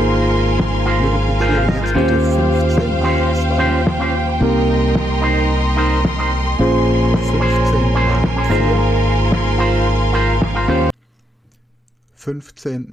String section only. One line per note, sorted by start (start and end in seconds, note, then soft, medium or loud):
0.00 1.92 A#4 medium
0.00 1.94 F5 medium
0.00 1.92 G#5 medium
0.00 1.92 C6 medium
1.95 4.39 C5 medium
1.95 4.39 F5 medium
1.95 6.55 G5 medium
4.41 6.57 A#4 medium
4.41 6.57 D#5 medium
4.41 8.46 C6 medium
6.59 8.49 C#4 medium
6.59 10.65 A#4 medium
6.59 10.65 G#5 medium
8.50 10.90 F5 medium
8.50 10.66 C6 medium
10.68 10.90 C5 medium
10.68 10.90 G5 medium